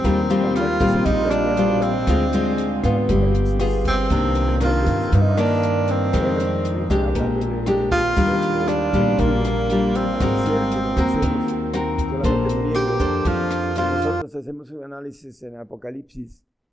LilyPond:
<<
  \new Staff \with { instrumentName = "Tenor saxophone" } { \time 4/4 \key ees \lydian \tempo 4 = 118 c'4 f'4 ees'8 d'4 c'8~ | c'4. r2 c'8~ | c'4 f'4 ees'8 d'4 c'8~ | c'4. r2 f'8~ |
f'4 d'4 bes4. c'8~ | c'2. r4 | r4 g'4 f'4 f'4 | }
  \new Staff \with { instrumentName = "Nylon-string guitar" } { \time 4/4 \key ees \lydian << { <g c' f'>8 <g c' f'>4 <g c' f'>4. <g c' f'>8 r8 | <aes c' f'>8 <aes c' f'>4 <ces' f'>4. <b f' aes'>4 | <ees bes d'>4 <ees bes d'>4 r8 <ees bes d'>4. | <ees aes c'>4. <aes d' g'>4. <aes d' g'>8 r8 |
<g d' f'>4. <g d' f'>4. <g d' f'>8 r8 | <c' ges' bes'>4 r8 <c' ges' bes'>4. <c' ges' bes'>4 | <d' a' c''>4. <d' a' c''>4. <d' a' c''>8 r8 | } \\ { ees2 bes,2 | d2 g2 | c2 g,2 | f,2 bes,2 |
ees2 bes,2 | aes2 ees2 | bes2 f2 | } >> }
  \new Staff \with { instrumentName = "Upright bass" } { \clef bass \time 4/4 \key ees \lydian ees,4. bes,,8 bes,,2 | d,4. aes,8 g,,2 | c,4. g,8 g,2 | f,4. c,8 bes,,2 |
ees,4. bes,,8 bes,,2 | aes,,4. ees,8 ees,2 | bes,,4. f,8 f,2 | }
  \new DrumStaff \with { instrumentName = "Drums" } \drummode { \time 4/4 <hh bd>8 hh8 <hh ss>8 <hh bd>8 <hh bd>8 <hh ss>8 hh8 hh8 | <hh bd ss>8 hh8 hh8 <hh bd ss>8 <hh bd>8 hh8 <hh ss>8 <hh bd>8 | <hh bd>8 hh8 <hh ss>8 <hh bd>8 <hh bd>8 <hh ss>8 hh8 hh8 | <hh bd ss>8 hh8 hh8 <hh bd ss>8 <hh bd>8 hh8 <hh ss>8 <hh bd>8 |
<hh bd>8 hh8 <hh ss>8 <hh bd>8 <hh bd>8 <hh ss>8 hh8 hh8 | <hh bd ss>8 hh8 hh8 <hh bd ss>8 <hh bd>8 hh8 <hh ss>8 <hh bd>8 | <hh bd>8 hh8 <hh ss>8 <hh bd>8 <hh bd>8 <hh ss>8 hh8 hh8 | }
>>